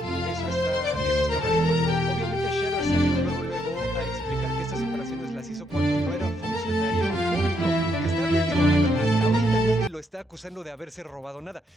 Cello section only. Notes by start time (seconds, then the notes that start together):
0.04 F2
0.96 D2
1.42 E2
2.82 F2
3.77 A#2
4.26 C3
4.75 A#3
5.00 C4
5.24 A#3
5.49 A3
5.73 D3
6.08 C3
6.20 A3
6.44 A3
6.55 A#3
6.67 A3
7.02 G3
7.13 F3
7.36 G3
7.60 E3
7.95 D3
8.06 E3
8.53 D3
8.88 C3
8.99 A3
9.22 A3
9.34 A#3
9.46 A3
9.81 G3